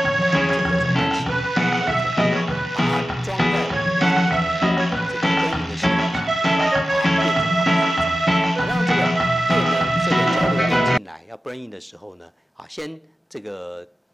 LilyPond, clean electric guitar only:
\new Staff \with { instrumentName = "Clean electric guitar" } { \time 4/4 \key a \lydian \tempo 4 = 197 r4 <cis' e' gis'>8 r4. <cis' e' a'>8 r8 | r4 <b e' gis'>8 r4. <b e' gis'>8 r8 | r4 <b e' gis'>8 r4. <b e' gis'>8 r8 | r4 <cis' e' a'>8 r4. <cis' e' fis'>8 r8 |
r4 <cis' e' a'>8 r4. <cis' e' a'>8 r8 | r4 <cis' e' a'>8 r4. <cis' e' a'>8 r8 | r4 <cis' e' a'>8 r4. <cis' e' a'>8 r8 | r4 <b e' gis'>8 r4. <b e' gis'>8 r8 |
r4 <b e' fis'>8 r4. <b e' b'>8 r8 | }